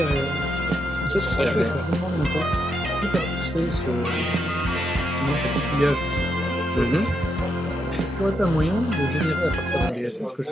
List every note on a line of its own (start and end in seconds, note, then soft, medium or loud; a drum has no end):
0.00 0.12 F3 medium
0.00 9.89 A3 medium
0.00 9.89 C4 medium
0.00 9.89 F4 medium
0.00 9.89 C5 medium
0.00 0.12 D#5 loud
0.09 0.40 F2 medium
0.09 0.39 F2 loud
0.09 0.40 C3 medium
0.09 0.43 F3 loud
0.09 kick medium
0.09 open hi-hat medium
0.16 1.91 F5 medium
0.40 1.28 C2 medium
0.40 1.01 F2 medium
0.40 0.87 C3 medium
0.40 0.85 F3 medium
0.71 snare loud
0.71 open hi-hat medium
0.86 1.01 C3 medium
0.86 1.02 F3 medium
1.01 muted distorted electric guitar stroke soft
1.16 1.31 C3 medium
1.16 1.32 F3 medium
1.31 1.61 F2 medium
1.31 2.49 F2 loud
1.31 1.48 C3 loud
1.31 1.46 F3 loud
1.31 kick medium
1.31 open hi-hat soft
1.47 1.61 C3 medium
1.47 1.64 F3 medium
1.61 1.91 F2 medium
1.61 1.92 C3 medium
1.61 1.94 F3 medium
1.92 2.21 F2 loud
1.92 2.08 C3 loud
1.92 2.06 F3 loud
1.92 snare loud
1.92 open hi-hat medium
2.06 2.22 C3 medium
2.06 2.24 F3 medium
2.22 2.50 F2 medium
2.22 2.37 C3 medium
2.22 2.35 F3 medium
2.22 2.38 C5 loud
2.22 kick medium
2.36 2.51 C3 medium
2.36 2.53 F3 medium
2.41 2.69 D#5 medium
2.50 2.80 F2 loud
2.50 2.81 F2 loud
2.50 2.81 C3 loud
2.50 2.83 F3 loud
2.50 kick loud
2.50 open hi-hat medium
2.72 2.85 F5 medium
2.81 3.70 C2 medium
2.81 3.42 F2 medium
2.81 3.27 C3 medium
2.81 3.25 F3 medium
2.86 3.02 D#5 medium
3.02 3.14 F5 medium
3.14 3.44 F5 loud
3.14 snare loud
3.14 open hi-hat medium
3.25 3.41 C3 medium
3.25 3.43 F3 medium
3.43 muted distorted electric guitar stroke soft
3.57 3.72 C3 medium
3.57 3.74 F3 medium
3.72 4.03 F2 loud
3.72 4.92 F2 medium
3.72 3.88 C3 loud
3.72 3.87 F3 loud
3.72 kick medium
3.72 open hi-hat medium
3.87 4.04 C3 medium
3.87 4.06 F3 medium
4.03 4.33 F2 medium
4.03 4.34 C3 medium
4.03 4.35 F3 medium
4.03 4.35 D#5 medium
4.03 4.35 G5 loud
4.33 4.62 F2 medium
4.33 4.49 C3 medium
4.33 4.48 F3 loud
4.33 4.64 D#5 medium
4.33 4.65 G5 medium
4.33 snare loud
4.33 open hi-hat medium
4.48 4.63 C3 medium
4.48 4.65 F3 medium
4.63 4.92 F2 medium
4.63 4.80 C3 medium
4.63 4.78 F3 medium
4.63 kick medium
4.67 4.94 A4 medium
4.67 4.96 F5 medium
4.78 4.93 C3 medium
4.78 4.95 F3 medium
4.93 5.24 F2 loud
4.93 5.24 C3 loud
4.93 5.27 F3 loud
4.93 kick loud
4.93 open hi-hat medium
4.97 5.25 A4 medium
4.97 5.26 F5 medium
5.24 6.13 C2 medium
5.24 5.85 F2 medium
5.24 5.72 C3 medium
5.24 5.70 F3 medium
5.28 5.55 F4 medium
5.28 5.57 D5 medium
5.56 snare loud
5.56 open hi-hat medium
5.60 5.86 F4 medium
5.60 5.87 D5 medium
5.70 5.85 C3 medium
5.70 5.86 F3 medium
5.86 7.66 C5 loud
5.86 muted distorted electric guitar stroke soft
6.01 6.16 C3 medium
6.01 6.17 F3 medium
6.15 6.46 F2 medium
6.15 7.34 F2 medium
6.15 6.33 C3 medium
6.15 6.32 F3 loud
6.15 kick medium
6.15 open hi-hat medium
6.32 6.47 C3 medium
6.32 6.49 F3 medium
6.47 6.77 F2 medium
6.47 6.77 C3 medium
6.47 6.79 F3 medium
6.77 7.07 F2 medium
6.77 6.94 C3 medium
6.77 6.92 F3 loud
6.77 kick medium
6.92 7.07 C3 medium
6.92 7.09 F3 medium
6.92 snare medium
7.07 7.37 F2 medium
7.07 7.25 C3 medium
7.07 7.23 F3 medium
7.07 mid tom medium
7.23 7.37 C3 medium
7.23 7.38 F3 medium
7.23 kick medium
7.37 7.67 F2 medium
7.37 7.67 F2 loud
7.37 7.68 C3 loud
7.37 7.69 F3 loud
7.37 kick loud
7.37 open hi-hat medium
7.67 8.56 C2 loud
7.67 8.28 F2 medium
7.67 8.14 C3 medium
7.67 8.12 F3 medium
7.99 snare loud
7.99 open hi-hat medium
8.12 8.28 C3 medium
8.12 8.29 F3 medium
8.29 muted distorted electric guitar stroke soft
8.43 8.59 C3 medium
8.43 8.61 F3 medium
8.59 8.89 F2 medium
8.59 9.77 F2 medium
8.59 8.75 C3 loud
8.59 8.72 F3 loud
8.59 kick medium
8.59 open hi-hat medium
8.73 8.90 C3 medium
8.73 8.91 F3 medium
8.89 9.19 F2 medium
8.89 9.20 C3 medium
8.89 9.22 F3 medium
8.89 9.23 G#5 medium
9.20 9.50 F2 medium
9.20 9.37 C3 loud
9.20 9.35 F3 medium
9.20 9.51 F5 loud
9.20 snare loud
9.20 open hi-hat medium
9.35 9.50 C3 medium
9.35 9.53 F3 medium
9.50 9.80 F2 medium
9.50 9.67 C3 medium
9.50 9.65 F3 medium
9.50 9.89 G#5 medium
9.50 kick medium
9.66 9.80 C3 medium
9.66 9.82 F3 medium
9.80 9.89 F2 loud
9.80 9.89 C3 loud
9.80 9.89 F3 loud
9.80 kick loud
9.80 open hi-hat medium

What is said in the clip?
euh, ça, ça serait Je chouette, quoi. me demandais un truc. Qui t'a poussé ce, euh, justement cet outillage, Est-ce qu'il n'y aurait pas moyen de générer à partir d'un DSL Parce que je